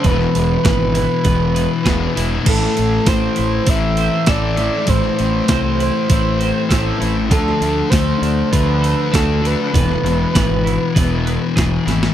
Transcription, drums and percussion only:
0.04 kick loud
0.04 open hi-hat medium
0.21 snare soft
0.35 open hi-hat medium
0.65 kick loud
0.65 snare loud
0.65 open hi-hat medium
0.95 open hi-hat medium
1.25 kick loud
1.25 open hi-hat medium
1.56 open hi-hat medium
1.86 kick loud
1.86 snare loud
1.86 open hi-hat medium
2.17 open hi-hat medium
2.46 kick loud
2.46 crash loud
2.63 snare soft
2.77 open hi-hat medium
3.06 kick loud
3.06 snare loud
3.06 open hi-hat medium
3.36 open hi-hat medium
3.67 kick loud
3.67 open hi-hat loud
3.97 open hi-hat medium
4.26 kick loud
4.26 snare loud
4.26 open hi-hat medium
4.57 open hi-hat medium
4.87 kick loud
4.87 open hi-hat medium
5.04 snare soft
5.19 open hi-hat medium
5.48 kick loud
5.48 snare loud
5.48 open hi-hat medium
5.80 open hi-hat medium
6.10 kick loud
6.10 open hi-hat loud
6.41 open hi-hat medium
6.71 kick loud
6.71 snare loud
6.71 open hi-hat medium
7.02 open hi-hat medium
7.31 kick loud
7.31 open hi-hat medium
7.48 snare soft
7.62 open hi-hat medium
7.92 kick loud
7.92 snare loud
7.92 open hi-hat loud
8.23 open hi-hat medium
8.53 kick loud
8.53 open hi-hat loud
8.84 open hi-hat medium
9.14 kick loud
9.14 snare loud
9.14 open hi-hat medium
9.45 open hi-hat medium
9.74 kick loud
9.74 open hi-hat medium
9.92 snare soft
10.06 open hi-hat medium
10.35 kick loud
10.35 snare loud
10.35 open hi-hat medium
10.67 open hi-hat medium
10.96 kick loud
10.96 open hi-hat medium
11.27 open hi-hat medium
11.57 kick loud
11.57 snare loud
11.57 open hi-hat medium
11.88 snare medium
11.88 open hi-hat medium
12.03 snare loud

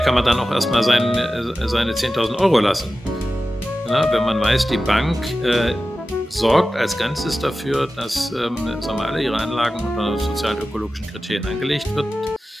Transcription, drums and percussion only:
0.17 kick medium
0.32 hi-hat pedal medium
0.32 ride medium
0.73 ride medium
1.00 ride medium
1.14 hi-hat pedal medium
1.14 ride medium
1.55 ride medium
1.96 hi-hat pedal medium
1.96 ride medium
2.24 ride soft
2.38 ride medium
2.80 hi-hat pedal medium
2.80 ride medium
3.06 kick medium
3.06 ride medium
3.21 ride medium
3.62 hi-hat pedal medium
3.62 ride medium
3.88 ride medium
4.03 ride medium
4.44 hi-hat pedal medium
4.44 ride medium
4.85 ride medium
5.12 snare soft
5.26 hi-hat pedal medium
5.26 ride medium
5.52 snare medium
5.52 ride medium
6.08 hi-hat pedal soft
6.08 ride medium
6.35 kick medium
6.35 ride soft
6.50 ride medium
6.91 hi-hat pedal medium
6.91 ride medium
7.18 ride soft
7.32 ride medium
7.74 hi-hat pedal soft
7.74 ride medium
7.88 snare soft
8.01 snare soft
8.01 ride soft
8.16 ride medium
8.57 hi-hat pedal medium
8.57 ride medium
8.83 ride soft
8.98 ride medium
9.39 hi-hat pedal soft
9.39 ride medium
9.64 ride soft
9.79 ride medium
10.20 hi-hat pedal medium
10.20 ride medium
10.34 snare soft
10.46 snare soft
10.46 ride soft
10.61 ride medium
11.02 hi-hat pedal medium
11.02 high tom soft
11.16 high tom medium
11.29 high tom medium
11.43 kick medium
11.43 crash medium
11.85 hi-hat pedal medium
11.85 ride medium
12.11 ride soft
12.27 ride medium

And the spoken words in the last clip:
kann man dann auch erstmal sein, äh, seine 10.000 Euro lassen. Ja, wenn man weiß, die Bank äh, sorgt als Ganzes dafür, dass ähm, sagen wir, alle ihre Anlagen unter sozial-ökologischen Kriterien angelegt wird,